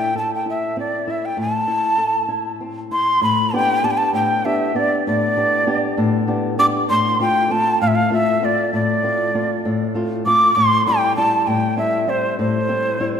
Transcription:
0.00 1.35 A2 medium
0.00 0.15 E4 medium
0.00 0.15 G5 medium
0.15 0.45 A4 medium
0.15 0.31 A5 medium
0.35 0.47 G5 medium
0.46 0.76 E4 medium
0.46 0.77 E5 medium
0.77 1.07 C4 medium
0.77 1.12 D5 medium
1.07 1.37 E4 medium
1.07 1.27 E5 medium
1.25 1.40 G5 medium
1.37 3.18 A2 medium
1.41 2.59 A5 medium
1.68 1.98 E4 medium
1.98 2.28 A4 medium
2.29 2.59 E4 medium
2.61 2.91 C4 medium
2.91 3.21 E4 medium
2.91 3.21 C6 loud
3.21 3.81 A2 medium
3.21 3.57 B5 loud
3.53 3.82 B3 medium
3.53 3.83 D4 soft
3.53 3.83 G4 medium
3.53 3.86 G5 loud
3.83 4.32 B3 medium
3.83 4.33 D4 soft
3.83 4.33 G4 medium
3.83 3.92 A5 loud
3.91 3.99 G5 medium
3.97 4.14 A5 loud
4.13 4.73 A2 medium
4.13 4.47 G5 medium
4.45 4.74 B3 medium
4.45 4.74 D4 soft
4.45 4.75 G4 medium
4.45 4.77 E5 medium
4.75 5.24 B3 medium
4.75 5.24 D4 soft
4.75 5.25 G4 medium
4.75 5.06 D5 medium
5.07 5.66 A2 medium
5.07 6.25 D5 medium
5.37 5.65 B3 medium
5.37 5.66 D4 soft
5.37 5.66 G4 medium
5.67 6.16 B3 medium
5.67 6.16 D4 medium
5.67 6.16 G4 medium
5.97 6.57 A2 medium
6.28 6.57 B3 medium
6.28 6.58 D4 soft
6.28 6.58 G4 medium
6.58 6.83 B3 medium
6.58 6.84 D4 soft
6.58 6.84 G4 medium
6.58 6.66 D6 loud
6.90 7.49 A2 medium
6.90 7.18 C6 loud
7.20 7.49 A3 medium
7.20 7.49 C4 soft
7.20 7.50 F4 medium
7.20 7.53 G5 loud
7.50 7.99 A3 medium
7.50 7.99 C4 medium
7.50 8.00 F4 medium
7.50 7.81 A5 loud
7.82 8.41 A2 medium
7.82 7.89 F5 medium
7.87 7.97 E5 medium
7.95 8.12 F5 medium
8.10 8.41 A3 medium
8.10 8.41 C4 medium
8.10 8.42 F4 medium
8.10 8.46 E5 loud
8.42 8.91 A3 medium
8.42 8.91 C4 soft
8.42 8.91 F4 medium
8.42 8.74 D5 medium
8.73 9.32 A2 medium
8.73 9.92 D5 medium
9.03 9.33 A3 medium
9.03 9.33 C4 soft
9.03 9.34 F4 medium
9.34 9.83 A3 medium
9.34 9.83 C4 soft
9.34 9.83 F4 medium
9.65 10.24 A2 medium
9.95 10.25 A3 medium
9.95 10.25 C4 soft
9.95 10.26 F4 medium
10.26 10.50 A3 medium
10.26 10.50 C4 soft
10.26 10.51 F4 medium
10.26 10.57 D6 loud
10.55 11.15 A2 medium
10.55 10.86 C6 loud
10.86 11.16 G3 medium
10.86 11.16 C4 soft
10.86 11.17 E4 medium
10.86 11.15 G5 loud
11.16 11.66 G3 medium
11.16 11.66 C4 soft
11.16 11.66 E4 medium
11.16 11.49 A5 loud
11.47 12.06 A2 medium
11.47 11.78 G5 medium
11.76 12.06 G3 medium
11.76 12.06 C4 soft
11.76 12.07 E4 medium
11.76 12.11 E5 medium
12.07 12.57 G3 medium
12.07 12.56 C4 soft
12.07 12.57 E4 medium
12.07 12.39 C5 medium
12.39 12.98 A2 medium
12.39 13.20 C5 medium
12.69 12.99 G3 medium
12.69 12.99 C4 medium
12.69 12.99 E4 medium
13.00 13.20 G3 medium
13.00 13.20 C4 soft
13.00 13.20 E4 medium

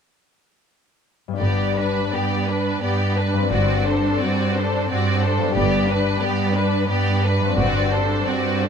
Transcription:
1.28 3.32 G2 soft
1.28 3.52 B3 soft
1.33 3.41 D4 soft
1.33 3.52 G4 soft
1.39 2.01 G1 soft
1.39 2.04 G2 soft
1.39 1.74 B3 soft
1.39 1.74 G4 soft
1.39 1.74 D5 soft
1.76 2.13 D4 soft
1.76 2.13 B4 soft
2.12 2.74 G2 soft
2.12 2.48 B3 soft
2.12 2.48 G4 soft
2.12 2.47 D5 soft
2.46 2.82 D4 soft
2.46 2.82 B4 soft
2.46 2.83 B4 soft
2.81 3.43 G2 soft
2.81 3.15 B3 soft
2.81 3.14 G4 soft
2.81 3.14 D5 soft
3.15 3.51 D4 soft
3.15 3.51 B4 soft
3.15 3.52 B4 soft
3.34 5.37 G2 soft
3.38 5.52 C4 soft
3.43 5.46 D4 soft
3.47 4.12 G2 soft
3.47 5.57 F#4 soft
3.47 3.83 D5 soft
3.52 4.10 G1 soft
3.52 3.83 C4 soft
3.52 3.84 F#4 soft
3.85 4.20 D4 soft
3.85 4.21 A4 soft
3.85 4.21 C5 soft
4.20 4.82 G2 soft
4.20 4.55 C4 soft
4.20 4.55 F#4 soft
4.20 4.55 D5 soft
4.55 4.90 D4 soft
4.55 4.90 A4 soft
4.55 4.90 C5 soft
4.89 5.48 G2 soft
4.89 5.21 C4 soft
4.89 5.21 F#4 soft
4.89 5.21 D5 soft
5.22 5.56 D4 soft
5.22 5.56 A4 soft
5.22 5.56 C5 soft
5.38 7.39 G2 soft
5.42 7.54 B3 soft
5.47 7.48 D4 soft
5.52 7.59 G4 soft
5.52 5.86 G4 soft
5.56 6.12 G1 soft
5.56 6.14 G2 soft
5.56 5.86 B3 soft
5.56 5.86 D5 soft
5.88 6.22 D4 soft
5.88 6.22 B4 soft
6.21 6.81 G2 soft
6.21 6.55 B3 soft
6.21 6.55 G4 soft
6.21 6.55 D5 soft
6.54 6.88 D4 soft
6.54 6.89 B4 soft
6.89 7.50 G2 soft
6.89 7.21 B3 soft
6.89 7.21 G4 soft
6.89 7.21 D5 soft
7.23 7.58 D4 soft
7.23 7.58 B4 soft
7.41 8.69 G2 soft
7.45 8.69 C4 soft
7.50 8.69 D4 soft
7.54 8.19 G2 soft
7.54 8.69 F#4 soft
7.54 7.90 F#4 soft
7.54 7.90 D5 soft
7.58 8.17 G1 soft
7.58 7.90 C4 soft
7.92 8.28 D4 soft
7.92 8.28 A4 soft
7.92 8.28 C5 soft
8.27 8.69 G2 soft
8.27 8.64 C4 soft
8.27 8.64 F#4 soft
8.27 8.64 D5 soft
8.63 8.69 D4 soft
8.63 8.69 A4 soft
8.63 8.69 C5 soft

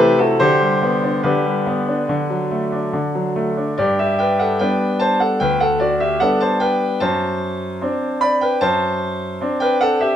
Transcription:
0.00 0.38 C3 medium
0.00 0.31 A3 medium
0.00 0.17 G4 medium
0.00 0.18 B4 medium
0.19 0.40 E4 soft
0.19 0.39 F#4 medium
0.19 0.40 A4 medium
0.40 1.23 D3 medium
0.40 1.21 G4 medium
0.40 1.25 C5 medium
0.61 0.95 G3 soft
0.82 1.16 B3 soft
1.04 1.37 D4 soft
1.23 2.06 D3 medium
1.23 2.89 G4 soft
1.23 2.93 B4 medium
1.46 1.79 G3 soft
1.66 2.00 B3 soft
1.88 2.09 D4 soft
2.09 2.92 D3 medium
2.30 2.64 F#3 soft
2.51 2.85 A3 soft
2.72 3.06 D4 soft
2.93 3.75 D3 medium
3.15 3.49 F#3 soft
3.36 3.69 A3 soft
3.57 3.78 D4 soft
3.78 4.57 G2 medium
3.78 3.98 G4 medium
3.78 3.98 D5 medium
3.99 4.18 G4 soft
3.99 4.19 E5 medium
4.19 4.38 B4 soft
4.19 4.39 G5 medium
4.39 4.59 A4 soft
4.39 4.59 F#5 medium
4.59 5.36 G3 soft
4.59 5.36 B3 soft
4.59 5.37 D4 soft
4.59 4.98 B4 medium
4.59 5.00 G5 medium
5.00 5.19 C5 medium
5.00 5.20 A5 medium
5.20 5.39 A4 soft
5.20 5.40 F#5 medium
5.40 6.18 D2 medium
5.40 5.59 B4 medium
5.40 5.60 G5 medium
5.60 5.79 A4 medium
5.60 5.80 F#5 medium
5.80 5.99 F#4 medium
5.80 6.00 D5 medium
6.00 6.19 G4 medium
6.00 6.20 E5 medium
6.20 6.97 G3 soft
6.20 6.97 B3 soft
6.20 6.97 D4 soft
6.20 6.39 A4 medium
6.20 6.40 F#5 medium
6.41 6.60 C5 medium
6.41 6.60 A5 medium
6.60 6.98 B4 medium
6.60 7.00 G5 medium
7.00 7.79 F#2 medium
7.00 8.18 C5 medium
7.00 8.21 A5 medium
7.81 8.58 C4 soft
7.81 8.58 D4 soft
8.21 8.40 D5 medium
8.21 8.41 B5 medium
8.41 8.61 B4 soft
8.41 8.61 G5 medium
8.61 9.39 F#2 medium
8.61 9.57 C5 medium
8.61 9.60 A5 medium
9.41 10.15 C4 soft
9.41 10.15 D4 medium
9.60 9.80 B4 medium
9.60 9.80 G5 medium
9.81 10.00 A4 medium
9.81 10.00 F#5 medium
10.00 10.15 G4 medium
10.00 10.15 E5 medium

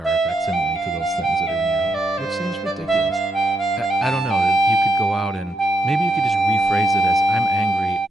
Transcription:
0.04 5.56 G2 medium
0.04 0.30 E5 medium
0.28 0.55 F5 medium
0.53 0.77 G5 medium
0.76 0.99 F5 medium
1.00 1.22 F5 medium
1.22 1.48 G5 medium
1.47 1.96 E5 medium
1.94 2.19 D5 medium
2.18 2.64 C5 medium
2.65 2.71 D5 medium
2.88 3.09 E5 medium
3.11 3.32 F5 medium
3.34 3.55 G5 medium
3.58 3.79 F5 medium
3.80 3.92 F5 medium
3.90 4.04 G5 medium
4.02 4.27 A5 medium
4.27 5.37 G5 loud
4.27 4.32 A5 medium
5.56 8.08 G2 medium
5.56 8.08 G5 medium

